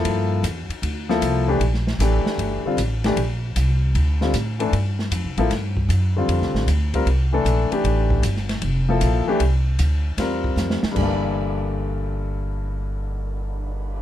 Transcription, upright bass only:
X:1
M:4/4
L:1/8
Q:"Swing" 1/4=154
K:Gdor
V:1 name="Upright bass" clef=bass
G,,2 E,, z D,,2 C,,2 | B,,,2 A,,, z G,,, z A,,,2 | B,,,2 C,,2 D,,2 A,,2 | G,,2 (3F,, C,, A,,, G,,2 ^F,,2 |
(3F,, C,, A,,, D,,2 C,,2 B,,, z | A,,,2 G,,,2 F,,,2 B,,, z | C,,2 D,,2 E,,2 F,, z | G,,,8- |
G,,,8 |]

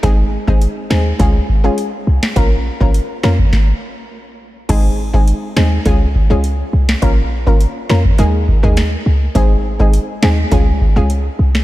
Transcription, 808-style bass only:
X:1
M:4/4
L:1/16
Q:1/4=103
K:Ab
V:1 name="808-style bass" clef=bass
A,,,3 A,,, z2 E,,2 D,,2 z4 C,, z | B,,,3 B,,, z2 F,,2 z8 | A,,,4 z2 E,,2 D,,3 D,,3 C,,2 | B,,,4 z2 F,,2 E,,3 E,,3 D,,2 |
A,,,4 z2 E,,2 D,,3 D,,3 C,,2 |]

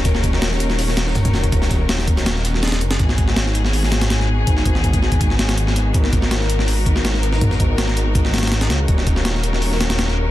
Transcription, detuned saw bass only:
X:1
M:4/4
L:1/8
Q:1/4=163
K:G#m
V:1 name="Detuned saw bass" clef=bass
D,,,2 D,,,6 | D,,,2 D,,,4- D,,, F,,, | G,,,8 | G,,,2 G,,,6 |
G,,,2 G,,,6 | G,,,2 G,,,4- G,,, C,, | D,,,8 |]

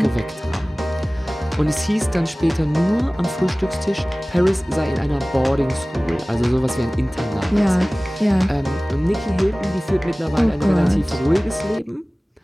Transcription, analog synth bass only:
X:1
M:4/4
L:1/16
Q:"Swing 16ths" 1/4=122
K:Eb
V:1 name="Analog synth bass" clef=bass
E,, z2 E,,3 E,,3 C,, z E,, z2 E,, z | D,, z2 D,,3 E,,3 E,, z E,, z2 E,, z | E,, z2 E,,3 E,,3 C,, z E,, z2 E,, z | D,, z2 D,,3 E,,3 E,, z E,, z2 E,, z |
E,, z2 E,,3 E,,3 C,, z E,, z2 E,, z | D,, z2 D,,3 E,,3 E,, z E,, z2 E,, z |]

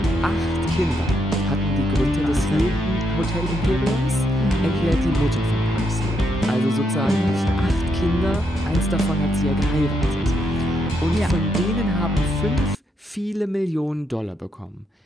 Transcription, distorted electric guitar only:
X:1
M:4/4
L:1/8
Q:"Swing" 1/4=94
K:Em
V:1 name="Distorted electric guitar" clef=bass
[E,,E,]2 E,, [G,,G,]3 [D,D] [G,,G,] | [A,,A,]2 A,, [C,C]3 [G,,G,] [C,C] | [A,,A,]2 A,, [C,C] [A,A]2 [G,G]2 | [E,,E,]2 E,, [G,,G,]3 [D,D] [G,,G,] |
[E,,E,]2 E,, [G,,G,]3 [D,D] [G,,G,] |]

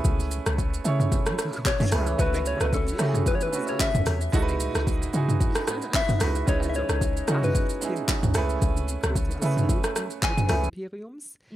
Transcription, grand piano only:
X:1
M:4/4
L:1/8
Q:"Swing 16ths" 1/4=112
K:Alyd
V:1 name="Grand piano"
[A,CEGB]2 z [A,CEGc]3 z [A,CEGB] | [A,CEFB]2 z [A,CEF=G^G]2 [A,CEFB]2 z | [G,DEFAB]2 z [G,DEFG]3 z [G,DEFB] | [G,CDEB]2 z [G,CDEF]2 [G,CDEG]2 [A,CEGB]- |
[A,CEGB]2 z [A,CEGB]3 z [A,CEGB] |]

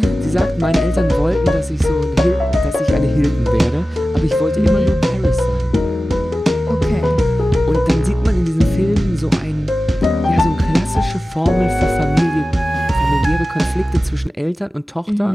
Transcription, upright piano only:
X:1
M:4/4
L:1/16
Q:"Swing 16ths" 1/4=84
K:G#m
V:1 name="Upright piano"
z2 c e d c B A c2 A2 c e d c | =c3 B3 =A2 c2 c2 B c B2 | A2 B G A B G B A G A B G4- | G2 z4 ^B2 d =g =a3 g3 |
[B,FGAc]2 [B,FGAc]6- [B,FGAc] z6 z |]
V:2 name="Upright piano"
[F,A,B,C]6 z8 z2 | [=A,=CD]2 z12 z2 | [F,G,D]2 z12 z2 | [E,G,C]2 z6 [=G,B,C]6 z2 |
z16 |]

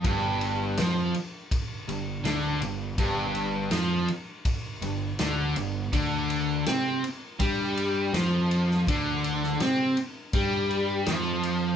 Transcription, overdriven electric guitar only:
X:1
M:4/4
L:1/8
Q:1/4=82
K:Dphr
V:1 name="Overdriven electric guitar" clef=bass
G,,2 F, z2 G,, D, G,, | G,,2 F, z2 G,, D, G,, | D,2 C z G,2 F,2 | D,2 C z G,2 F,2 |]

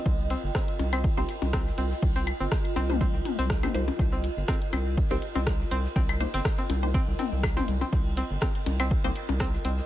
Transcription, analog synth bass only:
X:1
M:4/4
L:1/16
Q:"Swing 16ths" 1/4=122
K:Cm
V:1 name="Analog synth bass" clef=bass
C,,2 z G,,, z2 C,,2 z C,, z C,,2 z C,, z | C,,2 z G,,, z2 C,,2 z C,, z C,,2 z C,, z | C,,2 z G,,, z2 C,,2 z C,, z C,,2 z C,, z | C,,2 z G,,, z2 C,,2 z C,, z C,,2 z C,, z |
C,,2 z G,,, z2 C,,2 z C,, z C,,2 z C,, z |]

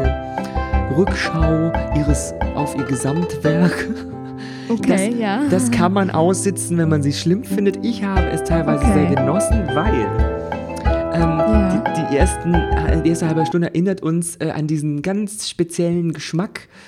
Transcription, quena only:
X:1
M:2/4
L:1/16
Q:1/4=89
K:Am
V:1 name="Quena"
g3 c4 d | e6 z2 | z8 | z8 |
z8 | z8 | G2 E D3 E E- | E G A4 z2 |
E2 D E3 ^G2 | ^G2 =G4 z2 |]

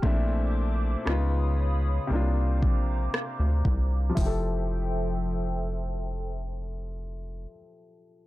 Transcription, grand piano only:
X:1
M:4/4
L:1/8
Q:1/4=58
K:F
V:1 name="Grand piano"
[B,,A,CDE]2 [_D,_C_EF]2 [=C,B,=DF]4 | [F,EGA]8 |]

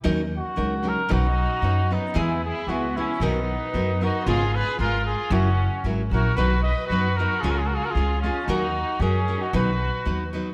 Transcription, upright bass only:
X:1
M:2/4
L:1/8
Q:1/4=114
K:B
V:1 name="Upright bass" clef=bass
D,,2 C,,2 | B,,,2 F,,2 | E,,2 C,,2 | B,,,2 F,,2 |
G,,,2 G,,,2 | F,,,2 G,,, A,,, | B,,,2 F,,2 | C,,2 C,,2 |
D,,2 F,,2 | B,,,2 D,,2 |]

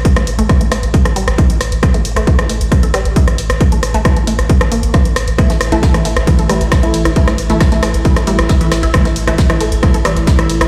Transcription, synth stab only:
X:1
M:4/4
L:1/16
Q:1/4=135
K:Cmix
V:1 name="Synth stab"
z16 | z16 | z16 | [E,A,E] z2 [E,A,E]2 [E,A,E]2 z [E,A,E]2 [E,A,E]3 [E,A,E]2 z |
[E,A,E] z2 [E,A,E]2 [E,A,E]2 z [E,A,E]2 [E,A,E]3 [E,A,E]2 z | [E,A,E] z2 [E,A,E]2 [E,A,E]2 z [E,A,E]2 [E,A,E]3 [E,A,E]2 z |]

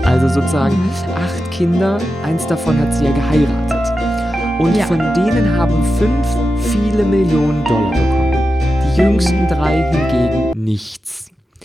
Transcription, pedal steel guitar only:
X:1
M:4/4
L:1/8
Q:"Swing" 1/4=91
K:Bblyd
V:1 name="Pedal steel guitar"
f4- f z3 | z3 e f g2 f | d4- d z2 b | g g2 e g f e2 |]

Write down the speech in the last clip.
Also sozusagen acht Kinder, eins davon hat sie ja geheiratet. Und Ja. von denen haben fünf viele Millionen Dollar bekommen. Die jüngsten drei hingegen nichts.